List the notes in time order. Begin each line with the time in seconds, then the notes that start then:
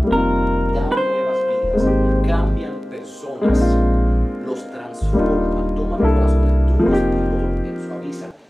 Already playing: G3 A#3 D4 E4 A4
0.04 G3 A#3
0.10 F1 C4 D#4 A#4
0.17 F4
0.92 B4
0.97 C5
1.63 D#1
1.73 G#3 A#3
1.79 G#1 C4 D#4
1.87 G4
3.41 G#3 A#3
3.48 A#1 C4 D4
3.55 D#4
3.61 F4
5.01 G#1
5.13 G3 A#3 D4
5.18 D#1 D#4 F4
5.98 G3 A#3 D4
6.02 C2 E4 A4
6.79 F3 A#3
6.86 F1 C4 D#4
6.93 G4